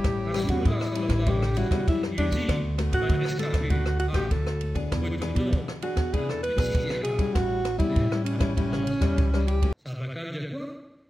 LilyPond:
<<
  \new Staff \with { instrumentName = "Alto saxophone" } { \time 4/4 \key a \mixolydian \tempo 4 = 98 g'8. fis'16 e'8 e'8 g'8 fis'8 e'8 d'8~ | d'16 r8 fis'8. a'8 fis'16 fis'16 fis'16 g'16 a'8. r16 | r4. fis'8 gis'16 a'16 b'4 gis'8 | fis'8. e'8. cis'16 cis'4.~ cis'16 g'8 | }
  \new Staff \with { instrumentName = "Nylon-string guitar" } { \time 4/4 \key a \mixolydian << { <g cis' e'>8 <g cis' e'>8. r16 <g cis' e'>8 <g cis' e'>16 r16 <g cis' e'>16 <g cis' e'>8. <g cis' e'>16 <a b fis'>16~ | <a b fis'>8 <a b fis'>4 <a b fis'>8 <a b fis'>8 r16 <a b fis'>16 <a b fis'>8 r16 <b d' gis'>16~ | <b d' gis'>8 <b d' gis'>4 <b d' gis'>8 <b d' gis'>8 r16 <b d' gis'>4 <g cis' e'>16~ | <g cis' e'>8 r16 <g cis' e'>8 <g cis' e'>8 <g cis' e'>16 <g cis' e'>8 r16 <g cis' e'>8 <g cis' e'>8 <fis a cis'>16 | } \\ { a,4 e4 a,4 e4 | d4 a,4 d4 a,4 | e4 b,4 e4 b,4 | a,4 e4 a,4 e4 | } >> }
  \new Staff \with { instrumentName = "Upright bass" } { \clef bass \time 4/4 \key a \mixolydian a,,8. e,16 a,8. a,,4 e,16 fis,8 e,8 | d,8. a,,16 d8. d,4 a,,16 d,4 | e,8. b,,16 e8. e,4 b,,16 b,,4 | a,,8. e,16 a,8. a,,4 e,16 cis,4 | }
  \new DrumStaff \with { instrumentName = "Drums" } \drummode { \time 4/4 <bd cymr ss>8 <cymr ss>16 <bd cymr>16 <bd cymr>16 ss16 cymr16 <bd cymr ss>16 <bd cymr>16 ss16 cymr16 <bd cymr ss>16 <bd cymr>16 ss16 cymr16 <bd cymr>16 | <bd cymr ss>8 <cymr ss>16 <bd cymr>16 <bd cymr>16 ss16 cymr16 <bd cymr ss>16 <bd cymr>16 ss16 cymr16 <bd cymr ss>16 <bd cymr>16 ss16 cymr16 <bd cymr>16 | <bd cymr ss>8 <cymr ss>16 <bd cymr>16 <bd cymr>16 ss16 cymr16 <bd cymr ss>16 <bd cymr>16 ss16 cymr16 <bd cymr ss>16 <bd cymr>16 ss16 cymr16 <bd cymr>16 | <bd cymr ss>8 <cymr ss>16 <bd cymr>16 <bd cymr>16 ss16 cymr16 <bd cymr ss>16 <bd cymr>16 ss16 cymr16 <bd cymr ss>16 <bd cymr>16 ss16 cymr16 <bd cymr>16 | }
>>